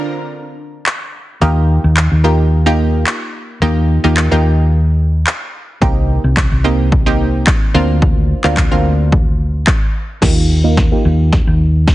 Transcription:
0.00 0.41 D3 medium
0.00 0.41 C4 medium
0.00 0.41 D4 medium
0.00 0.41 F4 medium
0.00 0.41 A#4 medium
0.86 clap loud
1.41 1.77 D#2 loud
1.41 1.80 A#3 medium
1.41 1.80 D#4 medium
1.41 1.80 F4 medium
1.41 1.80 G4 loud
1.84 2.07 D#2 medium
1.97 clap loud
2.12 3.03 D#2 medium
2.24 2.44 A#3 medium
2.24 2.44 D#4 medium
2.24 2.44 F4 medium
2.24 2.44 G4 medium
2.66 3.10 A#3 medium
2.66 3.10 D#4 medium
2.66 3.10 F4 medium
2.66 3.10 G4 loud
3.07 clap loud
3.62 3.97 D#2 loud
3.62 3.81 A#3 medium
3.62 3.81 D#4 medium
3.62 3.81 F4 medium
3.62 3.82 G4 loud
4.04 4.27 D#2 medium
4.04 4.16 A#3 medium
4.04 4.16 D#4 medium
4.04 4.16 F4 medium
4.04 4.16 G4 medium
4.17 clap loud
4.31 5.23 D#2 medium
4.31 4.81 A#3 medium
4.31 4.82 D#4 medium
4.31 4.82 F4 medium
4.31 4.82 G4 loud
5.27 clap loud
5.81 6.17 C2 loud
5.81 6.20 A#3 medium
5.81 6.20 C4 medium
5.81 6.20 D#4 medium
5.81 6.20 G4 loud
5.81 kick loud
6.24 6.47 C2 medium
6.37 kick loud
6.37 clap loud
6.52 7.43 C2 medium
6.64 6.84 A#3 medium
6.64 6.84 C4 medium
6.64 6.84 D#4 medium
6.64 6.84 G4 medium
6.92 kick loud
7.06 7.50 A#3 medium
7.06 7.50 C4 medium
7.06 7.50 D#4 medium
7.06 7.50 G4 loud
7.47 kick loud
7.47 clap loud
7.74 8.33 D2 medium
7.74 8.30 A#3 medium
7.74 8.30 C4 medium
7.74 8.30 D4 medium
7.74 8.30 F4 loud
8.02 kick loud
8.44 8.67 D2 medium
8.44 8.56 A#3 medium
8.44 8.56 C4 medium
8.44 8.56 D4 medium
8.44 8.56 F4 loud
8.44 clap medium
8.57 kick loud
8.57 clap loud
8.71 9.63 D2 medium
8.71 9.22 A#3 medium
8.71 9.22 C4 medium
8.71 9.22 D4 medium
8.71 9.22 F4 loud
9.12 kick loud
9.67 kick loud
9.67 clap loud
10.22 10.91 D#2 loud
10.22 10.41 A#3 medium
10.22 10.42 D#4 medium
10.22 10.42 F4 medium
10.22 10.42 G4 medium
10.22 kick loud
10.22 snare medium
10.22 crash medium
10.64 10.76 A#3 medium
10.64 10.76 D#4 medium
10.64 10.76 F4 medium
10.64 10.76 A#4 medium
10.77 kick loud
10.77 snare medium
10.92 11.42 A#3 medium
10.92 11.42 D#4 medium
10.92 11.42 F4 medium
10.92 11.42 G4 medium
11.05 11.40 D#2 medium
11.33 kick loud
11.33 snare medium
11.47 11.94 D#2 medium
11.88 kick loud
11.88 snare medium

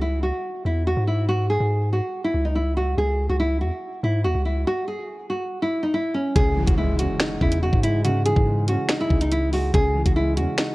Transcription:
0.00 0.32 C#2 medium
0.00 0.21 E4 medium
0.23 0.63 F#4 medium
0.65 0.96 E2 loud
0.65 0.85 E4 medium
0.87 1.06 F#4 medium
0.97 1.58 G#2 loud
1.07 1.27 E4 medium
1.29 1.48 F#4 medium
1.50 1.90 G#4 medium
1.60 2.01 G#2 loud
1.93 2.22 F#4 medium
2.24 2.44 E4 medium
2.34 2.95 C#2 loud
2.45 2.55 D#4 medium
2.56 2.75 E4 medium
2.77 2.96 F#4 medium
2.98 3.28 C#2 loud
2.98 3.28 G#4 loud
3.29 3.63 C#2 loud
3.29 3.39 F#4 medium
3.40 3.59 E4 medium
3.61 3.71 E2 loud
3.61 4.01 F#4 medium
4.03 4.26 G#2 loud
4.03 4.23 E4 medium
4.24 4.35 D#2 loud
4.24 4.44 F#4 medium
4.35 4.65 C#2 loud
4.45 4.65 E4 medium
4.67 4.86 F#4 loud
4.88 5.28 G#4 medium
5.30 5.60 F#4 medium
5.62 5.81 E4 medium
5.83 5.93 D#4 medium
5.94 6.13 E4 medium
6.14 6.34 C#4 medium
6.36 6.58 C#2 loud
6.36 7.40 C#3 loud
6.36 6.66 G#4 loud
6.36 kick loud
6.36 closed hi-hat medium
6.36 impact medium
6.57 6.67 B1 loud
6.57 7.63 E3 medium
6.67 7.08 C#2 loud
6.67 6.77 F#4 medium
6.67 kick medium
6.67 closed hi-hat medium
6.78 7.82 G#3 medium
6.78 6.97 E4 medium
6.99 8.05 C#4 medium
6.99 7.39 F#4 medium
6.99 closed hi-hat medium
7.20 8.26 D#4 medium
7.20 finger snap loud
7.20 snare loud
7.20 closed hi-hat medium
7.41 7.72 E2 loud
7.41 8.04 C#3 medium
7.41 7.61 E4 medium
7.41 kick loud
7.52 closed hi-hat medium
7.63 7.82 F#4 medium
7.73 8.34 G#2 loud
7.73 kick loud
7.83 8.46 G#3 medium
7.83 8.03 E4 medium
7.83 closed hi-hat medium
8.05 9.09 C#3 loud
8.05 8.24 F#4 loud
8.05 closed hi-hat medium
8.25 9.31 E3 medium
8.25 8.66 G#4 medium
8.25 closed hi-hat medium
8.36 8.77 G#2 loud
8.36 kick medium
8.47 9.50 G#3 medium
8.68 9.74 C#4 medium
8.68 8.98 F#4 medium
8.68 closed hi-hat medium
8.89 9.74 D#4 loud
8.89 finger snap loud
8.89 snare loud
8.89 closed hi-hat medium
9.01 9.20 E4 medium
9.10 9.71 C#2 loud
9.10 9.72 C#3 medium
9.10 kick medium
9.21 9.31 D#4 medium
9.21 closed hi-hat medium
9.31 9.51 E4 medium
9.31 closed hi-hat medium
9.52 9.73 G#3 medium
9.52 9.72 F#4 medium
9.52 open hi-hat medium
9.74 10.04 C#2 loud
9.74 10.74 C#3 loud
9.74 10.04 G#4 loud
9.74 kick loud
9.74 closed hi-hat medium
9.95 10.74 E3 medium
10.06 10.39 C#2 loud
10.06 10.15 F#4 medium
10.06 kick medium
10.06 closed hi-hat medium
10.16 10.74 G#3 medium
10.16 10.35 E4 medium
10.37 10.47 E2 loud
10.37 10.74 C#4 medium
10.37 10.74 F#4 medium
10.37 closed hi-hat medium
10.58 10.74 D#4 loud
10.58 finger snap loud
10.58 snare loud
10.58 closed hi-hat medium

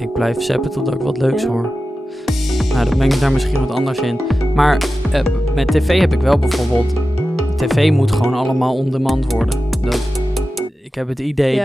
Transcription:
0.00 0.11 F#4 medium
0.15 0.33 G#4 medium
0.37 0.54 F#4 medium
0.58 0.75 G#4 loud
0.79 0.96 E4 medium
1.00 1.30 F#4 medium
1.32 1.41 G#4 medium
1.43 1.60 F#4 medium
1.64 2.24 G#4 medium
2.28 2.51 G#1 loud
2.28 2.45 D#4 loud
2.28 crash loud
2.49 2.60 B1 loud
2.49 2.67 F#4 medium
2.60 2.91 G#1 loud
2.71 3.01 G#4 medium
2.92 3.63 G#1 loud
3.03 3.11 F#4 medium
3.12 3.30 G#4 medium
3.12 snare loud
3.12 clap medium
3.34 3.52 F#4 medium
3.56 3.73 G#4 medium
3.77 3.94 F#4 medium
3.98 4.15 G#4 loud
4.20 4.37 E4 medium
4.30 5.02 G#1 loud
4.41 4.71 F#4 medium
4.73 4.81 G#4 medium
4.83 5.01 F#4 medium
4.83 snare loud
4.83 clap medium
5.05 5.25 G#1 loud
5.05 5.22 G#4 medium
5.26 5.67 G#1 loud
5.26 5.43 A#4 medium
5.48 5.65 G#4 medium
5.69 5.91 C#2 loud
5.69 5.86 D#4 loud
5.90 6.00 E2 loud
5.90 6.07 F#4 medium
6.00 6.31 C#2 loud
6.11 6.41 G#4 medium
6.32 7.19 C#2 loud
6.43 6.52 F#4 medium
6.53 6.71 G#4 medium
6.53 snare loud
6.53 clap medium
6.75 6.92 F#4 medium
6.96 7.13 G#4 medium
7.18 7.40 E3 loud
7.18 7.35 F#4 medium
7.39 7.59 C#2 loud
7.39 7.56 G#4 loud
7.60 7.77 E4 medium
7.71 8.22 G#2 loud
7.81 8.11 F#4 medium
8.13 8.22 G#4 medium
8.24 8.41 F#4 medium
8.45 9.05 G#4 medium
9.09 9.32 G#1 loud
9.09 9.26 D#4 loud
9.09 closed hi-hat medium
9.30 9.40 B1 loud
9.30 9.47 F#4 medium
9.30 closed hi-hat medium
9.41 9.72 G#1 loud
9.51 9.81 G#4 medium
9.51 closed hi-hat medium
9.73 10.44 G#1 loud
9.73 closed hi-hat medium
9.84 9.92 F#4 medium
9.93 10.11 G#4 medium
9.93 snare loud
9.93 clap medium
9.93 closed hi-hat medium
10.15 10.33 F#4 medium
10.15 closed hi-hat medium
10.37 10.54 G#4 medium
10.37 closed hi-hat medium
10.57 10.69 F#4 medium
10.57 closed hi-hat medium

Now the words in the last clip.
Ik blijf zappen totdat ik wat leuks Ja. hoor. Nou, dan ben ik daar misschien wat anders in. Maar eh, met tv heb ik wel bijvoorbeeld, tv moet gewoon allemaal on-demand worden. Dat, ik heb het idee, Ja.